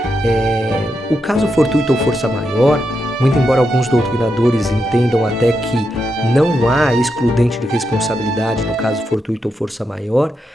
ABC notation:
X:1
M:6/8
L:1/16
Q:3/8=92
K:Glyd
V:1 name="Violin section"
g6 d4 z2 | e8- e2 d2- | d6 f6 | B4 d2 g4 f2 |
e4 a2 g4 a2 | _b6 z4 g/2 a/2 g | a6 e4- e3/2 z/2 |]
V:2 name="Nylon-string guitar"
[G,DG_B] z [G,DGB] [DGB] z [DGB] [G,DGB] z [G,DGB] [DGB] z [DGB] | [A,,E,A,CEA] z [A,CEA] [A,CEA] z [A,CEA] [A,,E,A,CEA] z [A,CEA] [A,CEA] z [A,CEA] | [A,,D,A,=CFA] z [A,CFA] [A,CFA] z [A,CFA] [A,,D,A,CFA] z [A,CFA] [A,CFA] z [A,CFA] | [G,DGB] z [G,DGB] [DGB] z [DGB] [G,DGB] z [G,DGB] [DGB] z [DGB] |
[A,,E,A,CEA] z [A,CEA] [A,CEA] z [A,CEA] [A,,E,A,CEA] z [A,CEA] [A,CEA] z [A,CEA] | [_B,,D,G,DG_B] z [G,DGB] [G,DGB] z [G,DGB] [B,,D,G,DGB] z [G,DGB] [G,DGB] z [G,DGB] | [A,,E,A,CEA] z [A,CEA] [A,CEA] z [A,CEA] [A,,E,A,CEA] z [A,CEA] [A,CEA] z A |]
V:3 name="Upright bass" clef=bass
G,,,6 G,,,2 z4 | A,,,6 A,,,2 z4 | A,,,6 A,,,2 z4 | G,,,6 G,,,2 z4 |
A,,,6 A,,,2 z4 | _B,,,6 B,,,2 z4 | A,,,6 A,,,2 z4 |]